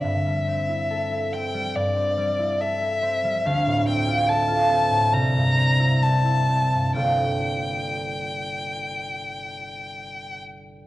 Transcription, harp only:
X:1
M:4/4
L:1/16
Q:1/4=68
K:Gdor
V:1 name="Harp"
[G,,C] G, C E A E C G, G,, C G, E A E C G, | D,, A,, C F A F C A,, C,, G,, C E c E C G,, | [G,,,B,FAc]16 |]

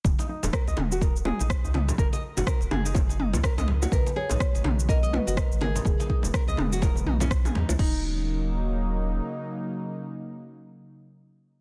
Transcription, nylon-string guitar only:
X:1
M:4/4
L:1/16
Q:"Swing 16ths" 1/4=124
K:Ebphr
V:1 name="Nylon-string guitar"
z E E z B e z G B z A E z E E z | B e z G B z A E z E E z B e z G | B z ^G ^D z D D z B ^d z ^F B z G D | z E E z B e z G B z E ^C z ^G E z |
E2 z12 z2 | z16 |]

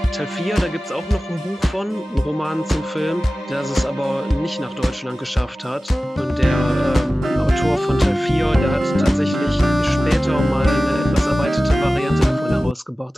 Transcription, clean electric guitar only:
X:1
M:4/4
L:1/16
Q:1/4=113
K:Cm
V:1 name="Clean electric guitar"
z16 | z16 | z16 | [CFG] z [CFB] [CFG] z2 [CFG] z [CFG] z2 [CFG] z4 |
[CFG] z [CFG] [CFG] z2 [CFG] z [CFG] z2 [CFG] z [CFG] [B,EG] z | [B,EG] z [B,EB] [B,EG] z2 [B,EG] z [B,EG] z2 [B,EG] z4 |]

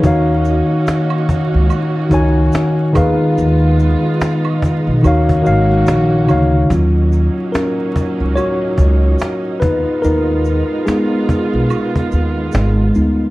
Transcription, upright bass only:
X:1
M:4/4
L:1/16
Q:"Swing 16ths" 1/4=72
K:Ebm
V:1 name="Upright bass" clef=bass
E,,3 z4 D,, z2 D,,2 z2 E,, z | E,,3 z4 C,, E,,2 A,,,2 B,,,2 =D,,2 | E,,3 z4 D,, z2 D,,2 z2 E,, z | E,,3 z4 C,, z2 E,,2 A,,,2 =D,,2 |]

